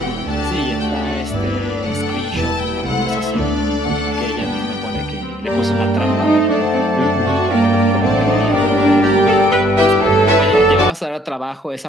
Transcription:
Already playing: E1 E2 E3 G4
0.01 C4 F#4 G5
0.27 D2 A3 D4 G4 D5 A5
0.79 A3 D4 F#4 D5 G5
0.95 E5
1.06 F#5
1.21 E5
1.32 G1 G2 B3 E4 G4 B4 D5
1.58 D4
1.83 F#1 F#2 A3 D4 A4 D5 F#5
2.10 G5
2.35 E1 E2 G3 E4 B4 A5
2.61 G5
2.85 C2 A3 E4 A4 C5 F#5
3.12 E5
3.35 D2 B3 D4 A4 D5
3.60 A3
3.86 D2 D4 A4 D5 F#5
4.14 A5
4.39 G1 G2 B3 D4 G4 B4 G5
4.93 D2 D4
5.21 C4
5.45 G2 G3 A#3 G4 D5 G5 A#5
5.58 A#4 G5
5.71 G4 D5 A#5
5.84 A#4 G5
5.97 A3 C4 D#4 C5 D#5 G5 A5
6.10 C5 D#5 A5
6.22 D#4 C5 D#5 G5
6.36 C5 D#5 A5
6.48 F#2 C4 D4 A4 D5 F#5
6.60 C5 F#5 A5
6.74 C4 A4 D5 F#5
6.87 C5 F#5 A5
6.99 D4 A4 D5 F#5
7.12 C5 F#5 A5
7.24 F#4 A4 D5 F#5
7.36 C5 F#5 A5
7.49 G2 G3 A#3 D4 G4 A#4 D5 G5 A#5
7.62 A#4 G5
7.75 G4 D5 A#5
7.87 A#4 G5
8.01 A1 F#3 A3 C4 C5 D5 F#5 A5
8.12 C5 D5
8.16 F#5
8.25 D#4 C5 D5
8.29 A5
8.37 C5 D5 F#5
8.51 G1 G3 A#3 D4 G4 A#4 D5 G5 A#5
8.62 A#4 G5
8.75 D4 G4 D5 A#5
8.88 A#4 G5
9.00 G4 D5 A#5
9.13 A#4
9.17 G5
9.25 G4 A4 D5
9.30 A#5
9.38 A#4
9.42 G5
9.51 G1 B4 E5
9.76 B3 E4 G4 B4 E5 G5
10.01 G1 E3 A4 C#5 A5
10.27 C#4 E4 B4 C#5 E5 A5
10.51 F#1 F#3 A4 D5
10.75 D4 F#4 D5 A5

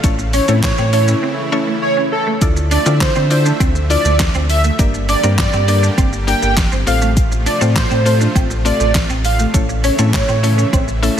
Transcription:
Already playing: A3
0.03 A1 C#3 E3 A3 C#4 E4 A4 C#5, kick, closed hi-hat, shaker
0.19 muted clean electric guitar stroke, shaker
0.33 C#4 C#5, open hi-hat, shaker
0.48 A2 A3 C4 C#4 E4 A4 C#5, shaker
0.63 C#5, kick, snare, clap, closed hi-hat, shaker
0.78 A2 C4, shaker
0.93 A3 C#4 E4 A4 C#5, muted clean electric guitar stroke, open hi-hat, shaker
1.08 C#4, shaker
1.23 C4
1.38 muted clean electric guitar stroke
1.52 A3 C#4 E4 A4 C#5
1.67 A3
1.82 C#5
1.97 C#4
2.12 A4, muted clean electric guitar stroke
2.27 A3
2.41 D2 D3 F3 A3 D4 E4 F4 A4 D5 E5, kick, closed hi-hat, shaker
2.56 muted clean electric guitar stroke, shaker
2.71 D4 D5, open hi-hat, shaker
2.86 D3 C4 D4 E4 F4 A4 D5, shaker
3.01 C5, kick, snare, clap, closed hi-hat, shaker
3.16 D3 C4, shaker
3.30 D4 E4 F4 A4 C5 D5, muted clean electric guitar stroke, open hi-hat, shaker
3.46 D4, shaker
3.60 D2 C4, kick, closed hi-hat, shaker
3.75 muted clean electric guitar stroke, shaker
3.90 D4 E4 F4 A4 D5, open hi-hat, shaker
4.05 D2 A3, shaker
4.20 kick, snare, clap, closed hi-hat, shaker
4.34 D2 C4, shaker
4.50 E5, muted clean electric guitar stroke, open hi-hat, shaker
4.64 A3, shaker
4.79 G1 D3 G3 A#3 D4 G4 A#4 D5, kick, closed hi-hat, shaker
4.94 muted clean electric guitar stroke, shaker
5.09 D4 D5, open hi-hat, shaker
5.23 G2 A#3 C4 D4 G4 A#4 D5, shaker
5.38 D5, kick, snare, clap, closed hi-hat, shaker
5.53 G2 C4, shaker
5.68 A#3 D4 G4 A#4 D5, muted clean electric guitar stroke, open hi-hat, shaker
5.83 D4, shaker
5.98 G1 C4, kick, closed hi-hat, shaker
6.13 muted clean electric guitar stroke, shaker
6.27 A#3 D4 G4 A#4 D5 G5, open hi-hat, shaker
6.42 G1 A#3, shaker
6.57 kick, snare, clap, closed hi-hat, shaker
6.72 G1 C4, shaker
6.87 A1 C3 F3 A3 C4 F4 A4 C5 F5, muted clean electric guitar stroke, open hi-hat, shaker
7.02 A3, shaker
7.17 kick, closed hi-hat, shaker
7.32 muted clean electric guitar stroke, shaker
7.46 D4 D5, open hi-hat, shaker
7.61 A2 A3 C4 F4 A4 C5, shaker
7.76 C5, kick, snare, clap, closed hi-hat, shaker
7.91 A2 C4, shaker
8.05 A3 C4 F4 A4 C5, muted clean electric guitar stroke, open hi-hat, shaker
8.21 D4, shaker
8.36 A1 C4, kick, closed hi-hat, shaker
8.50 muted clean electric guitar stroke, shaker
8.65 A3 C4 F4 A4 D5, open hi-hat, shaker
8.80 A1 A3, shaker
8.95 kick, snare, clap, closed hi-hat, shaker
9.10 A1 C4, shaker
9.25 F5, muted clean electric guitar stroke, open hi-hat, shaker
9.39 A3, shaker
9.54 A1 C#3 E3 A3 C#4 E4 A4 C#5 E5, kick, closed hi-hat, shaker
9.69 muted clean electric guitar stroke, shaker
9.84 C#4 C#5, open hi-hat, shaker
9.99 A2 A3 C4 C#4 E4 A4 C#5, shaker
10.14 C#5, kick, snare, clap, closed hi-hat, shaker
10.29 A2 C4, shaker
10.43 A3 C#4 E4 A4 C#5, muted clean electric guitar stroke, open hi-hat, shaker
10.58 C#4, shaker
10.73 A1 C4, kick, closed hi-hat, shaker
10.88 muted clean electric guitar stroke, shaker
11.02 A3 C#4 E4 A4 E5, open hi-hat, shaker

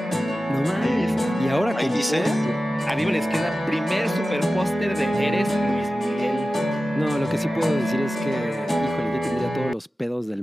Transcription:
Already playing: E3 F#3 E4 A4 D5
0.11 A1 E3 A3 B3 C#4 E4 A4 C#5, shaker
0.28 E4 A4 C#5
0.64 E4 A4 C#5, shaker
0.77 B3
0.81 E2 A3 B3 E4 A4 C#5
1.17 A1 F#3 A3 B3 E4 A4 C#5, shaker
1.34 E4 A4 C#5
1.71 E4 A4 C#5
1.89 B3 E4 A4 C#5, shaker
2.19 D#3
2.25 D2 D3 E3 F#3 A3 D4 E4 A4 D5, shaker
2.43 E3 A3 A4 D5
2.79 E3 A3 A4 D5, shaker
2.98 A1 E3 A3 A4 D5, shaker
3.33 D2 D3 E3 F#3 A3 A4 D5, shaker
3.51 E3 A3 A4 D5
3.87 E3 A3 A4 D5, shaker
4.04 E3 F#3 A3 A4 D5
4.24 shaker
4.34 A3
4.40 E2 E3 G#3 B3 E4 G#4 D5, shaker
4.59 B3 E4 G#4 D5
4.95 B3 E4 G#4 D5, shaker
5.12 B1 B3 E4 G#4 D5, shaker
5.48 E2 E3 G#3 B3 E4 G#4 D5, shaker
5.67 B3 E4 G#4 D5
6.01 B3 E4 G#4 D5, shaker
6.18 B3 E4 G#4 D5
6.38 shaker
6.53 D2 D3 E3 F#3 A3 E4 A4 D5, shaker
6.71 E3 A3 A4 D5
7.07 E3 A3 A4 D5, shaker
7.24 A1 E3 A3 A4 D5, shaker
7.61 D2 D3 E3 F#3 A3 A4 D5, shaker
7.79 E3 A3 A4 D5
8.15 E3 A3 A4 D5, shaker
8.32 D3 E3 A3 A4 D5
8.52 shaker
8.68 E2 E3 G#3 B3 E4 G#4 D5, shaker
8.86 B3 E4 G#4 D5, shaker
9.22 B3 E4 G#4 D5, shaker
9.38 B1 E3 B3 E4 G#4 D5

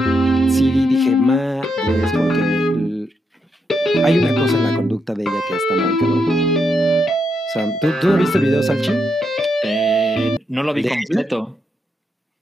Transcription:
Already playing: C4
0.05 F2 A3 E4 G4
1.64 C5
1.78 A4
1.87 F2 A3 E4 A4 C5
2.03 G#4
2.13 E3 B3 D4 G#4 D5
2.30 G#4
2.42 G#4
3.71 D5
3.86 G#4
3.94 E3 B3 D4 E4 D5
4.11 G#4
4.20 A2 B3 C4 G4 D5
4.37 G4
4.49 E4
5.27 C5
5.52 A4
5.78 E4
6.01 A2 B3 C4 G4
6.27 E3 B3 D4 G#4
6.56 D5
7.08 E5
7.59 E5
7.83 C5
8.08 E3 B3 D4 G#4
8.19 A4
8.34 A2 A3 C4 G4 C5
8.71 C5
8.87 D5
9.23 C5
9.39 D5
9.64 E5
10.16 A2 B3 C4 E4 D5

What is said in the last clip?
sí dije, madres, porque el- hay una cosa en la conducta de ella que está muy cabrón. O sea, ¿tú, tú no viste el video, Salchi? Eh, no lo vi ¿De- completo.